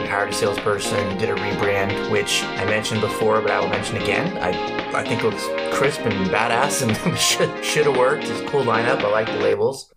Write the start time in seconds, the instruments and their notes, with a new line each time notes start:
Already playing: tine electric piano A#3 C#4 D#4 G#4 C5, violin section G#4, analog synth pad C5 D#5 G#5
0.05 kick, tambourine, shaker
0.19 tambourine, shaker
0.31 open hi-hat, high conga
0.45 analog synth bass A#1, tambourine, shaker
0.58 kick, snare, tambourine, shaker
0.72 tambourine, low conga, shaker
0.84 analog synth bass A#2, violin section C5, open hi-hat
0.98 finger snap, tambourine, shaker
1.10 analog synth bass G#1, tine electric piano G#3 C4 F4 A#4 G5, violin section A#4, analog synth pad A#4 F5 G5 C6, kick, tambourine, high conga, shaker
1.24 violin section G#4, tambourine, shaker
1.37 finger snap, open hi-hat
1.51 analog synth bass D#2, tambourine, shaker
1.63 violin section G4, kick, snare, tambourine, shaker
1.77 analog synth bass G#2, tambourine, high conga, shaker
1.89 tine electric piano G#3 C4 F4 G4 A#4, violin section A#4, finger snap, snare, open hi-hat
2.03 analog synth bass G#1, tambourine, shaker
2.15 analog synth bass D#2, violin section G4, kick, tambourine, shaker
2.29 analog synth bass D#2, tambourine, shaker
2.42 analog synth bass D#2, open hi-hat, high conga
2.56 analog synth bass G#1, tambourine, shaker
2.68 analog synth bass G#1, kick, snare, tambourine, shaker
2.82 tambourine, high bongo, low conga, shaker
2.95 violin section C5, open hi-hat
3.09 analog synth bass G#1, tambourine, shaker
3.20 analog synth bass A#1, tine electric piano A#3 C#4 D#4 G#4 C5, analog synth pad C#4 G#5 C6 D#6, violin section A#4, kick, tambourine, high conga, shaker
3.35 violin section G#4, tambourine, shaker
3.48 finger snap, open hi-hat
3.61 analog synth bass F2, tambourine, shaker
3.73 violin section G4, kick, snare, tambourine, shaker
3.87 analog synth bass A#2, tambourine, high conga, shaker
3.99 tine electric piano A#3 C#4 D#4 G#4 C5, violin section G4, open hi-hat
4.14 analog synth bass A#1, tambourine, high bongo, shaker
4.26 violin section G#4, kick, tambourine, shaker
4.40 tambourine, shaker
4.52 open hi-hat, high conga
4.66 analog synth bass A#1, tambourine, shaker
4.79 kick, snare, tambourine, shaker
4.93 tambourine, low conga, shaker
5.05 analog synth bass C3, analog synth pad A#4 G5 D#6, violin section A#4, open hi-hat
5.19 finger snap, tambourine, shaker
5.31 analog synth bass C2, tine electric piano C3 A#3 D#4 G4 A#4, violin section C5, kick, tambourine, high conga, shaker
5.46 violin section C#5, tambourine, shaker
5.58 finger snap, open hi-hat
5.72 analog synth bass G2, tambourine, shaker
5.84 violin section D#5, kick, snare, tambourine, shaker
5.98 analog synth bass C3, tambourine, high conga, shaker
6.10 tine electric piano C3 A#3 D#4 G4 A#4, violin section A#4, finger snap, snare, open hi-hat
6.25 analog synth bass C2, tambourine, shaker
6.36 analog synth bass G2, violin section C5, kick, tambourine, shaker
6.51 analog synth bass G2, violin section C#5, tambourine, shaker
6.63 analog synth bass G2, open hi-hat, high conga
6.77 analog synth bass C2, tambourine, shaker
6.88 analog synth bass C2, violin section D#5, kick, snare, tambourine, shaker
7.03 tambourine, high bongo, low conga, shaker
7.16 analog synth pad C#4 G#5 C6, violin section F4, open hi-hat
7.29 analog synth bass A#1, tambourine, shaker
7.41 analog synth bass A#1, tine electric piano A#3 C#4 D#4 G#4 C5, kick, tambourine, high conga, shaker
7.56 violin section G4, tambourine, shaker
7.69 violin section G#4, finger snap, open hi-hat
7.82 analog synth bass F2, tambourine, shaker
7.95 kick, snare, tambourine, shaker
8.09 analog synth bass A#2, tambourine, high conga, shaker
8.21 tine electric piano G3 C#4 D#4 F4 A#4, violin section A#4, open hi-hat
8.35 analog synth bass A#1, tambourine, high bongo, shaker
8.48 analog synth pad F5 G5 D#6, kick, tambourine, shaker
8.61 open hi-hat, tambourine, shaker
8.73 tine electric piano G3 C#4 D#4 F4 A#4, open hi-hat, high bongo, high conga
8.88 analog synth bass D#2, tambourine, shaker
9.00 analog synth bass D#1, kick, snare, tambourine, shaker
9.14 analog synth bass D#1, tambourine, low conga, shaker
9.26 analog synth bass D#2, tine electric piano G3 C#4 D#4 F4 C5, snare, open hi-hat
9.40 snare, tambourine, high bongo, shaker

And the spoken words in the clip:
You hired a salesperson, you did a rebrand, which I mentioned before, but I will mention again. I I think looks crisp and badass and should should have worked. It's cool lineup. I like the labels.